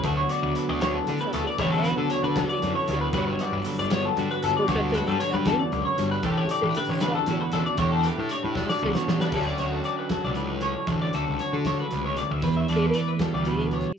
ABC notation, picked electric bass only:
X:1
M:6/8
L:1/16
Q:3/8=77
K:D
V:1 name="Picked electric bass" clef=bass
D,,2 z D,, z D,,3 D, z D,, z | A,,,3 D, z D,2 z F,, z D,,2 | G,,,2 z G,,, z G,,,3 G,, z G,,, z | D,,3 G,, z G,,2 z C,, z G,,,2 |
A,,,2 z A,,, z A,,,3 A,, z A,,, z | E,,3 A,, z A,,2 z C,, z A,,,2 | D,,2 D,,2 z3 C,,4- C,, | A,,,2 D,, C,, z D,3 C,,3 D,, |
E,,2 E,,2 z3 D,,4- D,, |]